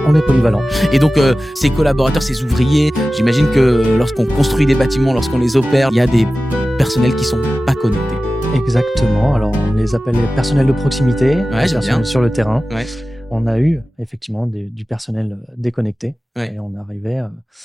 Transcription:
Already playing: C2 F#4
0.13 B4
0.27 B1 G3 B3 E4 G4
0.47 C#5
0.57 D5
0.71 A1 D3 G3 D4 E4 G4 A4
1.17 D3 G3 D4 E4 F#4 A4
1.61 E1 D3 G3 D4 E4 A4
1.91 G4
2.06 D3 G3 D4 E4 A4
2.50 D2 D3 A3 C4 F#4 A4
2.95 D3 A3 C4 F#4 A4
2.99 C5
3.27 B4
3.39 A1 D3 A3 C4 F#4 A4
3.71 A4
3.83 D3 A3 C4 F#4 A4
4.14 G4
4.28 G1 D3 F#3 B3 D4 G4
4.73 D3 F#3 B3 D4 G4
5.17 D2 D3 F#3 B3 D4 E4 G4
5.63 D3 F#3 B3 D4 G4
5.90 F#4
6.05 C2 C3 G3 B3 E4 G4
6.35 B3 E4 G4
6.52 C3 G3 B3 E4 G4 B4
6.81 A4
6.95 D2 D3 A3 C4 F#4 A4
7.44 D3 A3 C4 F#4 A4
7.76 A4
7.91 A1 E3 G3 C4 E4 G4 A4 B4
8.23 C4 E4 A4
8.44 E3 G3 C4 E4 A4
8.76 C5
8.95 G#1 D#3 F#3 C4 D#4 G#4
9.53 D#3 F#3 C4 D#4 G#4
9.90 F#4
10.13 G1 G2 D3 B3 D4 G4 B4

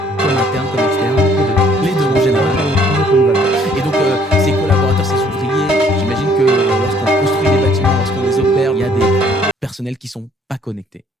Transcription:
Already playing: D3 G3
0.00 G4
0.09 G2
0.18 G3, tabla na
0.28 A3
0.36 B3, tabla na
0.57 G4, tabla ke
0.64 D3
0.77 D4, tabla na
0.97 G4, tabla na
1.17 G3 D4, tabla tin, tabla ge
1.37 G4, tabla na
1.57 B3, tabla na, tabla ge
1.74 G3 G4, tabla ge
1.95 G4, tabla na
2.15 D4, tabla ke
2.30 G2
2.35 B3, tabla na
2.50 B3
2.54 A3, tabla ke
2.74 G3, tabla tin, tabla ge
2.85 D3
2.94 G4, tabla na
3.14 G4, tabla tin
3.34 G3, tabla na
3.40 G3 B3
3.44 A3
3.53 B3, tabla te
3.63 tabla te
3.73 G4, tabla ke
3.83 tabla te
3.92 G3 D4, tabla na
4.12 G4, tabla na
4.31 D4, tabla na, tabla ge
4.49 G2 G4, tabla te
4.70 B3, tabla na, tabla ge
4.90 G4, tabla ge
5.04 D3
5.10 G4, tabla na
5.29 G4, tabla ke
5.49 G4, tabla na
5.58 G3
5.69 D4, tabla ke
5.80 D4
5.89 tabla tin, tabla ge
6.08 G4, tabla na
6.15 G3, tabla ke
6.27 G4, tabla tin
6.47 G3, tabla na
6.58 A3
6.67 G2 B3, tabla na
6.87 G4, tabla ke
7.06 D4, tabla na
7.25 D3 G4, tabla na
7.45 D4, tabla na, tabla ge
7.65 tabla ge
7.80 G3
7.84 B3, tabla na, tabla ge
8.04 G4, tabla ge
8.23 G4, tabla te
8.33 G3, tabla te
8.42 G4, tabla ke
8.52 tabla te
8.62 tabla te
8.73 tabla te
8.80 G4, tabla ke
8.88 G2
8.93 tabla te
9.01 B3, tabla tin, tabla ge
9.21 A3, tabla na
9.31 tabla ke
9.41 D3 G3, tabla tin

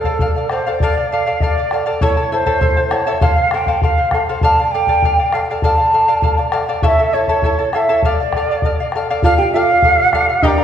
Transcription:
Already playing: A4
0.04 A4 D5 F5, bombo low
0.19 A4 D5 F5, bombo low
0.36 D5 F5
0.50 A4 C5 D5 F5, bombo rim
0.66 A4 D5 F5
0.80 A4 D5 F5, bombo low
0.97 D5 F5
1.10 A4 D5 F5
1.26 A4 D5 F5
1.35 F5
1.40 A4 D5 F5, bombo low
1.57 D5 F5
1.71 A4 D5 F5, bombo rim
1.86 A4 D5 F5
2.01 E4 A4 C#5 E5 A5, bombo low
2.17 E4 A4 A5
2.32 E4 A4 C5 E5 A5
2.46 E4 A4 C#5 E5 A5, bombo low
2.61 E4 A4 E5 A5, bombo low
2.77 E4 A4 A5
2.91 E4 A4 C#5 E5 A5, bombo rim
3.07 E4 A4 C#5 E5 A5
3.21 A4 C5 F5, bombo low
3.36 C5 F5
3.51 A4 C5 F5 G5, bombo rim
3.66 A4 C5 F5, bombo low
3.82 A4 C5 F5, bombo low
3.98 C5 F5
4.11 A4 C5 F5, bombo rim, bombo low
4.29 A4 C5 F5
4.41 A4 D5 F5 A5, bombo low
4.59 D5 F5
4.64 A5
4.71 A4 D5 F5 G5
4.87 A4 D5 F5, bombo low
5.02 A4 D5 F5, bombo low
5.19 D5 F5
5.32 A4 D5 F5, bombo rim
5.51 A4 D5 F5
5.62 A4 D5 F5 A5, bombo low
5.77 D5 F5
5.93 A4 D5 F5
6.08 A4 D5 F5
6.22 A4 D5 F5, bombo low
6.38 D5 F5
6.52 A4 D5 F5, bombo rim
6.69 A4 D5 F5
6.82 E4 A4 C#5 E5 F5 A5, bombo low
6.99 E4 A4 A5
7.13 E4 A4 C#5 E5 A5
7.27 E4 A4 C#5 E5 A5, bombo low
7.42 E4 A4 E5 A5, bombo low
7.58 E4 A4 A5
7.73 E4 A4 E5 F5 A5, bombo rim
7.77 E5
7.89 E4 A4 C#5 E5 A5
8.02 A4 D5 F5, bombo low
8.20 D5 F5
8.33 A4, bombo rim, bombo low
8.37 D5 F5
8.51 A4 D5 F5
8.62 A4 D5 F5, bombo low
8.80 D5 F5
8.92 A4 D5, bombo rim
8.97 F5
9.10 A4 D5 F5
9.23 F4 A4 D5 F5, bombo low
9.37 G4 F5 G5
9.42 D5
9.52 F4 A4 D5 F5
9.70 D5 F5
9.82 A4 D5 F5, bombo low
9.99 D5 F5
10.13 A4 D5 F5, bombo rim, bombo low
10.29 D5 F5
10.42 D4 G4 A#4 D5 D#5 G5 A#5, bombo low
10.47 D5
10.58 A#4 D5 A#5

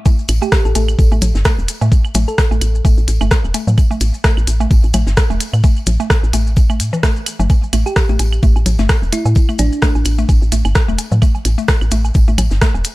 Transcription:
0.05 A3, kick, tambourine, low woodblock, maracas
0.18 closed hi-hat, maracas
0.28 A1, closed hi-hat, tambourine, claves, maracas
0.42 A3 G4, closed hi-hat, low woodblock, maracas
0.52 kick, cross-stick, snare, tambourine, maracas
0.65 A1 A4, maracas
0.75 A1 A3 A4, closed hi-hat, tambourine, low woodblock, maracas
0.88 claves, maracas
0.99 A1, kick, tambourine, maracas
1.12 A1 A3, low woodblock, maracas
1.21 A1, closed hi-hat, tambourine, low conga, maracas
1.35 G1, snare, maracas
1.45 A3, kick, cross-stick, snare, closed hi-hat, tambourine, claves, low woodblock, maracas
1.58 E1, maracas
1.68 closed hi-hat, tambourine, maracas
1.81 A2 A3, low woodblock, maracas
1.92 kick, tambourine, maracas
2.05 claves, maracas
2.15 A1 A3, closed hi-hat, tambourine, low conga, low woodblock, maracas
2.28 A4, maracas
2.38 kick, cross-stick, snare, tambourine, maracas
2.51 A1 A3, low woodblock, maracas
2.61 A1, closed hi-hat, tambourine, claves, maracas
2.75 maracas
2.85 A1 A3, kick, tambourine, low woodblock, maracas
2.98 A1, maracas
3.08 A1, closed hi-hat, tambourine, maracas
3.19 G1 A3, closed hi-hat, claves, low woodblock, maracas
3.31 kick, cross-stick, snare, closed hi-hat, tambourine, maracas
3.44 E1, maracas
3.54 A3, closed hi-hat, tambourine, low woodblock, maracas
3.67 A2, low conga, maracas
3.77 kick, tambourine, claves, maracas
3.91 A3, closed hi-hat, low woodblock, maracas
4.00 A1, closed hi-hat, tambourine, maracas
4.14 closed hi-hat, maracas
4.24 A3, kick, cross-stick, snare, tambourine, low woodblock, maracas
4.37 A1, claves, maracas
4.47 A1, closed hi-hat, tambourine, maracas
4.60 A3, low woodblock, maracas
4.71 A1, kick, tambourine, maracas
4.83 A1, maracas
4.94 A1 A3, closed hi-hat, tambourine, low conga, claves, low woodblock, maracas
5.07 G1, snare, maracas
5.17 kick, cross-stick, snare, closed hi-hat, tambourine, maracas
5.30 E1 A3, low woodblock, maracas
5.40 closed hi-hat, tambourine, maracas
5.53 A2, claves, maracas
5.64 A3, kick, tambourine, low woodblock, maracas
5.76 maracas
5.87 A1, closed hi-hat, tambourine, low conga, maracas
6.00 A3, low woodblock, maracas
6.10 kick, cross-stick, snare, tambourine, claves, maracas
6.23 A1, maracas
6.33 A1 A3, closed hi-hat, tambourine, low woodblock, maracas
6.47 maracas
6.56 kick, tambourine, maracas
6.70 A3, claves, low woodblock, maracas
6.80 A2, closed hi-hat, tambourine, maracas
6.93 E3, closed hi-hat, maracas
7.03 A3, kick, cross-stick, snare, closed hi-hat, tambourine, low woodblock, maracas
7.16 maracas
7.26 closed hi-hat, tambourine, claves, maracas
7.39 G1 A3, low conga, low woodblock, maracas
7.50 kick, tambourine, low woodblock, maracas
7.63 closed hi-hat, maracas
7.73 A1 A3, closed hi-hat, tambourine, claves, maracas
7.86 G4, closed hi-hat, low woodblock, maracas
7.96 kick, cross-stick, snare, tambourine, maracas
8.09 A1 A3, maracas
8.19 A1, closed hi-hat, tambourine, low woodblock, maracas
8.33 claves, maracas
8.42 A1 A3, kick, tambourine, maracas
8.56 A1, low woodblock, maracas
8.66 A1, closed hi-hat, tambourine, low conga, maracas
8.78 G1 A3, snare, maracas
8.89 kick, cross-stick, snare, closed hi-hat, tambourine, claves, low woodblock, maracas
9.02 E1, maracas
9.13 A3 E4, closed hi-hat, tambourine, maracas
9.25 A2, low woodblock, maracas
9.35 kick, tambourine, maracas
9.49 A3, claves, maracas
9.59 A1 D4, closed hi-hat, tambourine, low conga, low woodblock, maracas
9.72 maracas
9.82 A3, kick, cross-stick, snare, tambourine, maracas
9.95 A1, low woodblock, maracas
10.05 A1, closed hi-hat, tambourine, claves, maracas
10.18 A3, maracas
10.29 A1, kick, tambourine, low woodblock, maracas
10.42 A1, maracas
10.52 A1 A3, closed hi-hat, tambourine, maracas
10.65 G1, closed hi-hat, claves, low woodblock, maracas
10.75 kick, cross-stick, snare, closed hi-hat, tambourine, maracas
10.88 E1 A3, maracas
10.98 closed hi-hat, tambourine, low woodblock, maracas
11.12 A2, low conga, maracas
11.22 A3, kick, tambourine, claves, maracas
11.35 closed hi-hat, low woodblock, maracas
11.45 A1, closed hi-hat, tambourine, maracas
11.58 A3, closed hi-hat, maracas
11.68 kick, cross-stick, snare, tambourine, low woodblock, maracas
11.81 A1, claves, maracas
11.91 A1 A3, closed hi-hat, tambourine, maracas
12.05 low woodblock, maracas
12.14 A1, kick, tambourine, maracas
12.28 A1 A3, maracas
12.38 A1, closed hi-hat, tambourine, low conga, claves, low woodblock, maracas
12.51 G1, snare, maracas
12.61 A3, kick, cross-stick, snare, closed hi-hat, tambourine, maracas
12.74 E1, low woodblock, maracas
12.84 closed hi-hat, tambourine, maracas

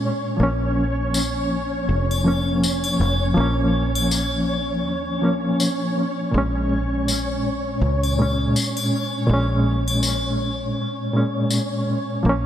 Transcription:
Already playing: A#2 G#3 C#4 C#5
0.37 A#1 F3 A#3
0.43 C#4
1.14 tambourine
1.89 F1
2.11 triangle
2.24 F3 A#3 C#4
2.63 tambourine
2.84 triangle
3.00 F1
3.34 A#1 F3 A#3
3.40 C#4
3.95 triangle
4.11 tambourine
4.86 D#2
5.21 F3 A#3 C#4
5.45 A#1
5.60 tambourine
6.31 A#1 A#2 G#3
6.38 C#4
7.08 tambourine
7.81 C#2
8.03 triangle
8.18 A#2 G#3 C#4
8.56 tambourine
8.77 triangle
9.27 A#1 A#2 G#3
9.34 C#4
9.88 triangle
10.03 tambourine
11.13 A#2 G#3 C#4
11.51 tambourine
12.23 A#1 F3 A#3
12.29 C#4

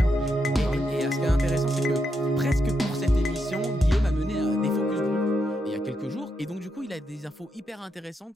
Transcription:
Already playing: C#3 C#4 F4 G#4 D#5
0.00 claves
0.28 closed hi-hat
0.45 closed hi-hat, claves
0.56 kick, snare, closed hi-hat
0.73 claves
1.01 closed hi-hat
1.12 closed hi-hat, claves
1.29 kick
1.40 closed hi-hat, claves
1.48 closed hi-hat
1.57 closed hi-hat
1.68 closed hi-hat
1.71 closed hi-hat
1.74 closed hi-hat
1.76 closed hi-hat
1.82 closed hi-hat, claves
1.96 closed hi-hat
2.04 claves
2.13 closed hi-hat
2.52 kick, closed hi-hat, claves
2.69 closed hi-hat
2.80 snare, closed hi-hat, claves
3.08 kick, closed hi-hat
3.25 closed hi-hat, claves
3.36 closed hi-hat
3.53 claves
3.64 closed hi-hat
3.81 kick, closed hi-hat
3.92 G#3, kick, snare, clap
4.02 D#4
4.12 G4
4.18 A#4
4.27 C5

